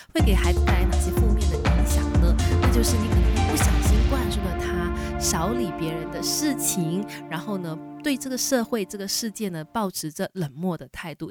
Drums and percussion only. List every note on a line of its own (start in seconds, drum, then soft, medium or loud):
0.19 kick loud
0.19 shaker soft
0.32 shaker soft
0.44 open hi-hat loud
0.44 shaker medium
0.56 shaker soft
0.68 kick loud
0.68 clap loud
0.68 shaker soft
0.81 shaker soft
0.93 open hi-hat loud
0.93 low woodblock soft
0.93 shaker medium
1.05 shaker soft
1.17 kick loud
1.17 shaker soft
1.29 shaker soft
1.41 open hi-hat loud
1.41 shaker medium
1.54 shaker soft
1.66 kick loud
1.66 clap loud
1.66 shaker soft
1.78 low woodblock soft
1.78 shaker soft
1.90 open hi-hat loud
1.90 shaker medium
2.03 shaker soft
2.15 kick loud
2.15 shaker soft
2.27 shaker soft
2.39 open hi-hat loud
2.39 shaker medium
2.51 shaker soft
2.63 kick loud
2.63 clap loud
2.63 low woodblock medium
2.63 shaker soft
2.76 shaker soft
2.88 open hi-hat loud
2.88 shaker medium
3.00 shaker soft
3.12 kick loud
3.12 shaker soft
3.25 shaker soft
3.36 open hi-hat loud
3.36 shaker medium
3.49 low woodblock soft
3.49 shaker soft
3.61 kick loud
3.61 clap loud
3.61 shaker soft
3.73 shaker soft
3.85 kick loud
3.85 crash medium